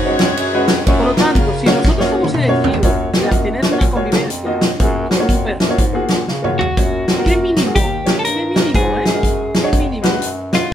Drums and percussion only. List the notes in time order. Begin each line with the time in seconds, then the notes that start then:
0.19 snare, ride
0.37 ride
0.68 snare, ride
0.87 kick, ride
1.17 snare, ride
1.35 kick, ride
1.66 snare, ride
1.85 kick, snare
2.00 snare
2.24 high tom
2.34 mid tom
2.64 floor tom
2.73 floor tom
2.83 kick, closed hi-hat
3.14 snare, closed hi-hat
3.32 kick, closed hi-hat
3.62 snare, closed hi-hat
3.81 kick, closed hi-hat
4.12 snare, closed hi-hat
4.30 closed hi-hat
4.61 snare, closed hi-hat
4.80 kick, closed hi-hat
5.11 snare, closed hi-hat
5.29 kick, closed hi-hat
5.60 snare, closed hi-hat
5.78 kick, closed hi-hat
6.08 snare, closed hi-hat
6.28 snare
6.44 mid tom
6.61 floor tom
6.77 kick, closed hi-hat
7.08 snare, closed hi-hat
7.26 kick, closed hi-hat
7.56 snare, closed hi-hat
7.76 kick, closed hi-hat
8.06 snare, closed hi-hat
8.25 closed hi-hat
8.56 snare, closed hi-hat
8.75 kick, closed hi-hat
9.06 snare, closed hi-hat
9.23 kick, closed hi-hat
9.54 snare, closed hi-hat
9.73 kick, closed hi-hat
10.03 snare, closed hi-hat
10.22 closed hi-hat
10.53 snare, closed hi-hat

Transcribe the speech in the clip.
Por lo tanto, si nosotros hemos elegido la, tener una convivencia con un perro, qué mínimo, qué mínimo, ¿eh? Qué mínimo